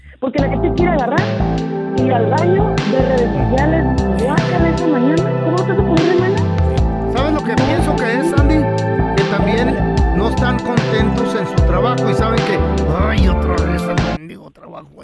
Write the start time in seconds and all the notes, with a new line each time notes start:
0.37 A1 E3 G3 A3 C4 G4 A4 G5 A5, closed hi-hat
0.78 A1, closed hi-hat
0.99 closed hi-hat
1.18 A2, snare, closed hi-hat
1.39 A1
1.58 closed hi-hat
1.98 A2, closed hi-hat
2.38 closed hi-hat
2.59 A1
2.78 snare, closed hi-hat
2.99 A1
3.18 closed hi-hat
3.39 A1
3.57 C2 E3 G3 B3 C4 G4 B4 E5, closed hi-hat
3.97 C2, closed hi-hat
4.19 closed hi-hat
4.37 C3, snare, closed hi-hat
4.59 C2
4.77 closed hi-hat
5.17 C3, closed hi-hat
5.58 closed hi-hat
5.79 C2
5.97 snare, closed hi-hat
6.19 high tom
6.37 E3 G3 A3 C4 G4 A4 G5, closed hi-hat, mid tom
6.58 mid tom
6.76 A1 E3 G3 A3 C4 G4 A4 G5 A5, kick, closed hi-hat
7.18 A1, closed hi-hat
7.39 closed hi-hat
7.57 A2, snare, closed hi-hat
7.78 A1
7.96 E3 G3 A3 C4 G4, closed hi-hat
8.38 A2, kick, closed hi-hat
8.78 closed hi-hat
8.99 A1
9.17 E3 G3 A3 C4 G4, snare, closed hi-hat
9.39 A1
9.58 closed hi-hat
9.79 A1
9.96 C2 E3 G3 B3 C4 G4 B4 E5, kick, closed hi-hat
10.37 C2, closed hi-hat
10.59 closed hi-hat
10.77 C3, snare, closed hi-hat
10.99 C2
11.17 E3 G3 B3 C4 B4, closed hi-hat
11.58 C3, kick, closed hi-hat
11.96 E3 G3 B3 C4 G4, closed hi-hat
12.18 C2
12.38 snare, closed hi-hat
12.59 D2
12.78 C5 F5 D6, closed hi-hat
12.99 D2
13.16 D2 F3 A3 C4 D4 A4, kick, closed hi-hat
13.58 D2, closed hi-hat
13.79 closed hi-hat
13.98 A1, snare, closed hi-hat